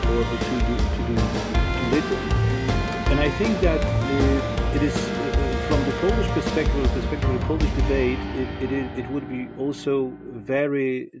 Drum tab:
CC |--------|--------|--------|--------|
RD |xxxx----|xxxxxxxx|xxxxxxxx|xxxxxxxx|
SD |--o-o-oo|--o---o-|--o---o-|--o---o-|
T2 |--------|--------|--------|--------|
FT |--------|--------|--------|--------|
BD |o--oo---|o---o---|o--oo---|o---o---|

CC |--------|-x------|--------|
RD |xxxx----|--------|--------|
SD |--o-o---|o-------|--------|
T2 |------o-|--------|--------|
FT |-------o|--------|--------|
BD |o--oo---|oo------|--------|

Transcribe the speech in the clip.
or, or to do to do uh, too little. And I think that uh, it is from the Polish perspective, the perspective of the Polish debate, it, it, it would be also very